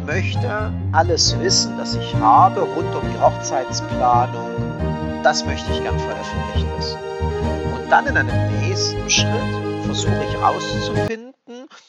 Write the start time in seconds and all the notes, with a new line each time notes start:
Already playing: F2 C4 F4 G#4 C5
0.11 F1 G2 F5
0.34 F1 G#2 F5 G#5
0.57 F1 F2 F5
0.81 G2
1.03 F1 F2 F5
1.08 A#2
1.12 D4
1.16 F4
1.21 A#4
1.25 A#1 A#2 D3 F3 A#3 D5 F5 A#5
1.48 A#1 A#2 A#4
1.91 A#1 A#2 A#4
2.13 A#1 A#2 D3 F3 A#3 D4 D5
2.35 A#1 A#2 A#4
2.59 D#3 G4
2.80 A#1 A#2 A#4
3.02 A#1 A#2 D3 F3 D4 F4 D5
3.25 A#1 A#2 A#4
3.46 D4 F4
3.68 A#1 A#2 A#4
3.80 C4 D#4
3.90 A#1 A#2 D3 F3 D4 F4 D5
4.12 A#1 A#2 A#4
4.34 F3 A#3
4.56 A#1 A#2 A#4
4.61 D#3
4.66 D#4
4.70 G4
4.75 A#3 A#4 D#5
4.79 D#2 D#3 G3 D#4 D#5 G5 A#5
5.01 D#2 A#4
5.44 D#2 A#4
5.66 D#2 D#3 G3 D#4 G4 D#5
5.87 D#2 A#4
6.09 G#3 C5
6.33 D#2 A#4
6.55 D#2 D#3 G3 G4 A#4 D#5
6.77 D#2 A#4
6.98 G4 A#4
7.21 D#2 A#4
7.31 F4 G#4
7.42 D#2 D#3 G3 G4 A#4 D#5
7.64 D#2 A#4
7.86 A#3 D#4
8.08 D#2 G#2 A#4
8.16 D#4
8.21 G#4
8.25 C5 D#5 G#5
8.30 G#1 G#2 D#3 G#3 C4 D#4 D#5 G#5
8.51 G#1 G#2 C5
8.74 D#4 G#4
8.95 G#1 G#2 C5
9.17 G#1 G#2 G#4 C5 D#5 G#5
9.39 G#1 G#2 C5
9.62 D#4 G#4
9.83 G#1 G#2 C5
9.96 G4 A#4
10.05 G#1 G#2 G#4 C5 D#5 G#5
10.29 G#1 G#2 C5
10.73 G#1 G#2 C5
10.94 G#1 G#2 D#4 G#4 D#5 G#5